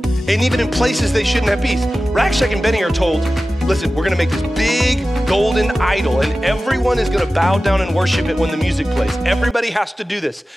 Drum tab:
CC |x---------------|----------------|----------------|----------------|
HH |x-o-x-o-x-o-x-o-|x-o-x-o-x-o-x-o-|x-o-x-o-x-o-x-o-|x-o-x-o-x-o-x-o-|
SH |xxxxxxxxxxxxxxxx|xxxxxxxxxxxxxxxx|xxxxxxxxxxxxxxxx|xxxxxxxxxxxxxxxx|
CP |----x------xx---|----x------xx---|----x------xx---|----x-------x---|
SD |----o-------o---|----o-------o---|----o-------o---|----o-------o---|
BD |o---o---o---o---|o---o---o---o---|o---o---o---o---|o---o---o---o---|

CC |----------------|
HH |x-o-x-o-x-o-x-o-|
SH |xxxxxxxxxxxxxxxx|
CP |----x------xx---|
SD |----o-------o---|
BD |o---o---o---o---|